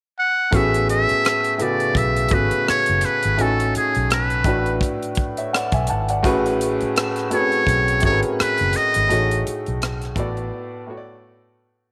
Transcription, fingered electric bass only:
0, 0, Header, 1, 3, 480
1, 0, Start_track
1, 0, Key_signature, 3, "major"
1, 0, Tempo, 714286
1, 355, Time_signature, 4, 2, 24, 8
1, 8007, End_track
2, 0, Start_track
2, 0, Title_t, "Fingered electric bass"
2, 0, Program_c, 0, 33
2, 362, Note_on_c, 0, 33, 84
2, 707, Note_off_c, 0, 33, 0
2, 1318, Note_on_c, 0, 35, 77
2, 1537, Note_off_c, 0, 35, 0
2, 1561, Note_on_c, 0, 32, 78
2, 1683, Note_off_c, 0, 32, 0
2, 1944, Note_on_c, 0, 30, 74
2, 2034, Note_off_c, 0, 30, 0
2, 2186, Note_on_c, 0, 32, 83
2, 2290, Note_off_c, 0, 32, 0
2, 2290, Note_on_c, 0, 33, 99
2, 2504, Note_off_c, 0, 33, 0
2, 2664, Note_on_c, 0, 35, 70
2, 2975, Note_off_c, 0, 35, 0
2, 2995, Note_on_c, 0, 33, 85
2, 3216, Note_off_c, 0, 33, 0
2, 3854, Note_on_c, 0, 35, 83
2, 3949, Note_off_c, 0, 35, 0
2, 3972, Note_on_c, 0, 32, 81
2, 4202, Note_off_c, 0, 32, 0
2, 4202, Note_on_c, 0, 33, 92
2, 4547, Note_off_c, 0, 33, 0
2, 5161, Note_on_c, 0, 35, 74
2, 5379, Note_off_c, 0, 35, 0
2, 5405, Note_on_c, 0, 32, 82
2, 5525, Note_off_c, 0, 32, 0
2, 5785, Note_on_c, 0, 30, 78
2, 5874, Note_off_c, 0, 30, 0
2, 6023, Note_on_c, 0, 32, 78
2, 6113, Note_off_c, 0, 32, 0
2, 6129, Note_on_c, 0, 33, 94
2, 6343, Note_off_c, 0, 33, 0
2, 6505, Note_on_c, 0, 35, 71
2, 6815, Note_off_c, 0, 35, 0
2, 6835, Note_on_c, 0, 33, 92
2, 7056, Note_off_c, 0, 33, 0
2, 8007, End_track
3, 0, Start_track
3, 0, Title_t, "Muted fingered electric bass strokes"
3, 748, Note_on_c, 9, 29, 36
3, 815, Note_off_c, 9, 29, 0
3, 1810, Note_on_c, 9, 29, 44
3, 1877, Note_off_c, 9, 29, 0
3, 2530, Note_on_c, 9, 29, 39
3, 2597, Note_off_c, 9, 29, 0
3, 4586, Note_on_c, 9, 29, 42
3, 4653, Note_off_c, 9, 29, 0
3, 5650, Note_on_c, 9, 29, 46
3, 5717, Note_off_c, 9, 29, 0
3, 8007, End_track
0, 0, End_of_file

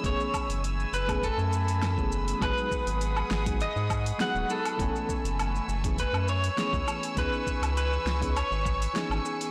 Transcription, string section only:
0, 0, Header, 1, 2, 480
1, 0, Start_track
1, 0, Tempo, 594059
1, 33, Time_signature, 4, 2, 24, 8
1, 7680, End_track
2, 0, Start_track
2, 0, Title_t, "String section"
2, 0, Program_c, 0, 48
2, 0, Note_on_c, 0, 83, 73
2, 0, Note_on_c, 0, 88, 88
2, 29, Note_on_c, 0, 57, 80
2, 30, Note_on_c, 0, 80, 72
2, 1921, Note_off_c, 0, 88, 0
2, 1932, Note_off_c, 0, 57, 0
2, 1932, Note_off_c, 0, 80, 0
2, 1955, Note_on_c, 0, 78, 76
2, 1955, Note_on_c, 0, 87, 89
2, 1962, Note_on_c, 0, 68, 83
2, 3855, Note_off_c, 0, 78, 0
2, 3855, Note_off_c, 0, 87, 0
2, 3858, Note_off_c, 0, 68, 0
2, 3877, Note_on_c, 0, 57, 81
2, 3879, Note_on_c, 0, 88, 88
2, 3880, Note_on_c, 0, 80, 74
2, 5759, Note_off_c, 0, 83, 0
2, 5776, Note_off_c, 0, 57, 0
2, 5794, Note_on_c, 0, 71, 79
2, 5795, Note_on_c, 0, 85, 76
2, 7680, Note_off_c, 0, 71, 0
2, 7680, Note_off_c, 0, 80, 0
2, 7680, Note_off_c, 0, 85, 0
2, 7680, Note_off_c, 0, 88, 0
2, 7680, End_track
0, 0, End_of_file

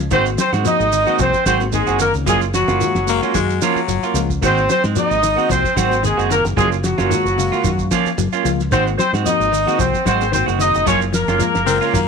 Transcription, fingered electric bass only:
0, 0, Header, 1, 3, 480
1, 0, Start_track
1, 0, Tempo, 537153
1, 103, Time_signature, 4, 2, 24, 8
1, 10791, End_track
2, 0, Start_track
2, 0, Title_t, "Fingered electric bass"
2, 0, Program_c, 0, 33
2, 102, Note_on_c, 0, 32, 106
2, 320, Note_off_c, 0, 32, 0
2, 469, Note_on_c, 0, 44, 94
2, 571, Note_off_c, 0, 44, 0
2, 714, Note_on_c, 0, 32, 88
2, 931, Note_off_c, 0, 32, 0
2, 1065, Note_on_c, 0, 36, 91
2, 1181, Note_off_c, 0, 36, 0
2, 1302, Note_on_c, 0, 32, 102
2, 1638, Note_off_c, 0, 32, 0
2, 1676, Note_on_c, 0, 30, 86
2, 1893, Note_off_c, 0, 30, 0
2, 1915, Note_on_c, 0, 37, 91
2, 2016, Note_off_c, 0, 37, 0
2, 2026, Note_on_c, 0, 30, 97
2, 2361, Note_off_c, 0, 30, 0
2, 2393, Note_on_c, 0, 30, 90
2, 2495, Note_off_c, 0, 30, 0
2, 2633, Note_on_c, 0, 30, 87
2, 2852, Note_off_c, 0, 30, 0
2, 2991, Note_on_c, 0, 42, 95
2, 3207, Note_off_c, 0, 42, 0
2, 3466, Note_on_c, 0, 30, 86
2, 3585, Note_off_c, 0, 30, 0
2, 3699, Note_on_c, 0, 37, 98
2, 3922, Note_off_c, 0, 37, 0
2, 3953, Note_on_c, 0, 32, 101
2, 4170, Note_off_c, 0, 32, 0
2, 4325, Note_on_c, 0, 44, 90
2, 4424, Note_off_c, 0, 44, 0
2, 4564, Note_on_c, 0, 32, 79
2, 4780, Note_off_c, 0, 32, 0
2, 4916, Note_on_c, 0, 36, 91
2, 5032, Note_off_c, 0, 36, 0
2, 5151, Note_on_c, 0, 32, 104
2, 5487, Note_off_c, 0, 32, 0
2, 5514, Note_on_c, 0, 30, 83
2, 5735, Note_off_c, 0, 30, 0
2, 5758, Note_on_c, 0, 30, 85
2, 5861, Note_off_c, 0, 30, 0
2, 5869, Note_on_c, 0, 30, 102
2, 6206, Note_off_c, 0, 30, 0
2, 6239, Note_on_c, 0, 30, 89
2, 6341, Note_off_c, 0, 30, 0
2, 6479, Note_on_c, 0, 30, 84
2, 6698, Note_off_c, 0, 30, 0
2, 6828, Note_on_c, 0, 42, 85
2, 7048, Note_off_c, 0, 42, 0
2, 7308, Note_on_c, 0, 30, 95
2, 7427, Note_off_c, 0, 30, 0
2, 7550, Note_on_c, 0, 37, 96
2, 7768, Note_off_c, 0, 37, 0
2, 7790, Note_on_c, 0, 32, 112
2, 8008, Note_off_c, 0, 32, 0
2, 8157, Note_on_c, 0, 44, 88
2, 8259, Note_off_c, 0, 44, 0
2, 8398, Note_on_c, 0, 32, 81
2, 8615, Note_off_c, 0, 32, 0
2, 8751, Note_on_c, 0, 36, 92
2, 8867, Note_off_c, 0, 36, 0
2, 8990, Note_on_c, 0, 32, 104
2, 9322, Note_off_c, 0, 32, 0
2, 9359, Note_on_c, 0, 30, 90
2, 9574, Note_off_c, 0, 30, 0
2, 9604, Note_on_c, 0, 30, 86
2, 9700, Note_off_c, 0, 30, 0
2, 9709, Note_on_c, 0, 30, 93
2, 10040, Note_off_c, 0, 30, 0
2, 10077, Note_on_c, 0, 30, 90
2, 10175, Note_off_c, 0, 30, 0
2, 10320, Note_on_c, 0, 30, 86
2, 10533, Note_off_c, 0, 30, 0
2, 10664, Note_on_c, 0, 42, 92
2, 10791, Note_off_c, 0, 42, 0
2, 10791, End_track
3, 0, Start_track
3, 0, Title_t, "Muted fingered electric bass strokes"
3, 583, Note_on_c, 9, 29, 38
3, 673, Note_off_c, 9, 29, 0
3, 1193, Note_on_c, 9, 29, 36
3, 1282, Note_off_c, 9, 29, 0
3, 3356, Note_on_c, 9, 29, 36
3, 3445, Note_off_c, 9, 29, 0
3, 3596, Note_on_c, 9, 29, 37
3, 3685, Note_off_c, 9, 29, 0
3, 4439, Note_on_c, 9, 29, 38
3, 4528, Note_off_c, 9, 29, 0
3, 5041, Note_on_c, 9, 29, 36
3, 5130, Note_off_c, 9, 29, 0
3, 7200, Note_on_c, 9, 29, 37
3, 7289, Note_off_c, 9, 29, 0
3, 8275, Note_on_c, 9, 29, 39
3, 8365, Note_off_c, 9, 29, 0
3, 8880, Note_on_c, 9, 29, 36
3, 8969, Note_off_c, 9, 29, 0
3, 10791, End_track
0, 0, End_of_file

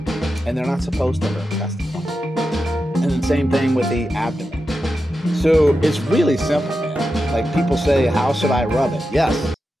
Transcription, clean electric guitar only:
0, 0, Header, 1, 2, 480
1, 0, Start_track
1, 0, Key_signature, -4, "minor"
1, 0, Tempo, 576369
1, 771, Time_signature, 4, 2, 24, 8
1, 7947, End_track
2, 0, Start_track
2, 0, Title_t, "Clean electric guitar"
2, 0, Program_c, 0, 27
2, 53, Note_on_c, 0, 51, 69
2, 220, Note_off_c, 0, 51, 0
2, 538, Note_on_c, 0, 53, 68
2, 703, Note_off_c, 0, 53, 0
2, 897, Note_on_c, 0, 51, 70
2, 977, Note_off_c, 0, 51, 0
2, 1013, Note_on_c, 0, 53, 72
2, 1180, Note_off_c, 0, 53, 0
2, 1260, Note_on_c, 0, 55, 85
2, 1425, Note_off_c, 0, 55, 0
2, 1621, Note_on_c, 0, 53, 68
2, 1787, Note_off_c, 0, 53, 0
2, 1859, Note_on_c, 0, 51, 68
2, 1939, Note_off_c, 0, 51, 0
2, 1973, Note_on_c, 0, 51, 65
2, 2140, Note_off_c, 0, 51, 0
2, 2459, Note_on_c, 0, 53, 74
2, 2624, Note_off_c, 0, 53, 0
2, 2813, Note_on_c, 0, 51, 73
2, 2895, Note_off_c, 0, 51, 0
2, 2923, Note_on_c, 0, 53, 70
2, 3093, Note_off_c, 0, 53, 0
2, 3180, Note_on_c, 0, 55, 78
2, 3344, Note_off_c, 0, 55, 0
2, 3538, Note_on_c, 0, 53, 69
2, 3705, Note_off_c, 0, 53, 0
2, 3775, Note_on_c, 0, 51, 68
2, 3856, Note_off_c, 0, 51, 0
2, 3897, Note_on_c, 0, 51, 66
2, 4063, Note_off_c, 0, 51, 0
2, 4373, Note_on_c, 0, 53, 68
2, 4540, Note_off_c, 0, 53, 0
2, 4740, Note_on_c, 0, 51, 71
2, 4819, Note_off_c, 0, 51, 0
2, 4844, Note_on_c, 0, 53, 65
2, 5014, Note_off_c, 0, 53, 0
2, 5085, Note_on_c, 0, 55, 88
2, 5255, Note_off_c, 0, 55, 0
2, 5453, Note_on_c, 0, 53, 69
2, 5621, Note_off_c, 0, 53, 0
2, 5691, Note_on_c, 0, 51, 67
2, 5773, Note_off_c, 0, 51, 0
2, 5820, Note_on_c, 0, 51, 71
2, 5984, Note_off_c, 0, 51, 0
2, 6292, Note_on_c, 0, 53, 72
2, 6459, Note_off_c, 0, 53, 0
2, 6652, Note_on_c, 0, 51, 69
2, 6734, Note_off_c, 0, 51, 0
2, 6771, Note_on_c, 0, 53, 65
2, 6938, Note_off_c, 0, 53, 0
2, 7005, Note_on_c, 0, 55, 89
2, 7174, Note_off_c, 0, 55, 0
2, 7373, Note_on_c, 0, 53, 69
2, 7541, Note_off_c, 0, 53, 0
2, 7611, Note_on_c, 0, 51, 68
2, 7693, Note_off_c, 0, 51, 0
2, 7729, Note_on_c, 0, 51, 69
2, 7897, Note_off_c, 0, 51, 0
2, 7947, End_track
0, 0, End_of_file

